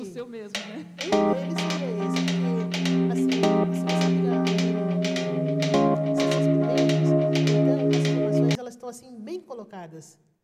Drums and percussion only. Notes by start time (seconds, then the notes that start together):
0.55 closed hi-hat
1.01 closed hi-hat
1.12 closed hi-hat
1.58 closed hi-hat
1.70 closed hi-hat
2.16 closed hi-hat
2.28 closed hi-hat
2.74 closed hi-hat
2.85 closed hi-hat
3.32 closed hi-hat
3.43 closed hi-hat
3.89 closed hi-hat
4.01 closed hi-hat
4.47 closed hi-hat
4.58 closed hi-hat
5.05 closed hi-hat
5.16 closed hi-hat
5.62 closed hi-hat
5.74 closed hi-hat
6.20 closed hi-hat
6.31 closed hi-hat
6.78 closed hi-hat
6.89 closed hi-hat
7.35 closed hi-hat
7.47 closed hi-hat
7.93 closed hi-hat
8.05 closed hi-hat
8.51 closed hi-hat